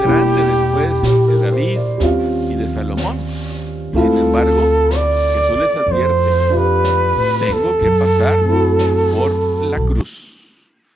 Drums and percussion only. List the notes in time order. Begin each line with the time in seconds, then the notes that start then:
0.05 brush sweep
1.03 brush sweep, snare, hi-hat pedal
2.00 brush sweep, snare
2.97 brush sweep, snare, hi-hat pedal
3.94 brush sweep
4.91 brush sweep, snare, hi-hat pedal
5.87 brush sweep
6.84 brush sweep, snare, hi-hat pedal
7.81 brush sweep
8.79 brush sweep, snare, hi-hat pedal
9.78 brush sweep